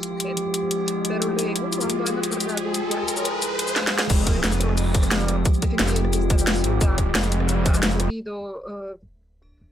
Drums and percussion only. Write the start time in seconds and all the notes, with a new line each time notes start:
0.03 closed hi-hat
0.20 closed hi-hat
0.37 closed hi-hat
0.54 closed hi-hat
0.71 closed hi-hat
0.88 closed hi-hat
1.05 closed hi-hat
1.22 closed hi-hat
1.39 closed hi-hat, shaker
1.56 closed hi-hat
1.73 closed hi-hat, shaker
1.81 shaker
1.90 closed hi-hat, shaker
2.06 closed hi-hat, shaker
2.23 closed hi-hat, shaker
2.32 shaker
2.40 closed hi-hat, shaker
2.49 shaker
2.57 closed hi-hat
2.74 closed hi-hat, shaker
2.91 closed hi-hat
3.08 closed hi-hat, shaker
3.17 shaker
3.25 closed hi-hat, shaker
3.42 closed hi-hat, shaker
3.59 closed hi-hat, shaker
3.67 shaker
3.76 snare
3.87 snare
3.99 snare
4.10 kick, closed hi-hat, crash, shaker
4.27 kick, closed hi-hat
4.44 snare, closed hi-hat, shaker
4.52 cross-stick, shaker
4.61 closed hi-hat, shaker
4.69 cross-stick
4.78 closed hi-hat, shaker
4.94 kick, closed hi-hat, shaker
5.03 cross-stick, shaker
5.11 snare, closed hi-hat, shaker
5.20 shaker
5.28 cross-stick, closed hi-hat
5.45 kick, closed hi-hat, shaker
5.54 shaker
5.62 kick, closed hi-hat
5.79 snare, closed hi-hat, shaker
5.88 cross-stick, snare, shaker
5.96 closed hi-hat, shaker
6.05 cross-stick
6.13 closed hi-hat, shaker
6.30 kick, closed hi-hat, shaker
6.39 shaker
6.47 snare, closed hi-hat, shaker
6.56 shaker
6.64 closed hi-hat
6.81 kick, closed hi-hat, shaker
6.98 kick, closed hi-hat
7.15 snare, closed hi-hat, shaker
7.23 cross-stick, shaker
7.32 closed hi-hat, shaker
7.40 cross-stick
7.49 closed hi-hat, shaker
7.66 kick, closed hi-hat, shaker
7.74 cross-stick, shaker
7.83 snare, closed hi-hat, shaker
7.91 shaker
8.00 cross-stick, closed hi-hat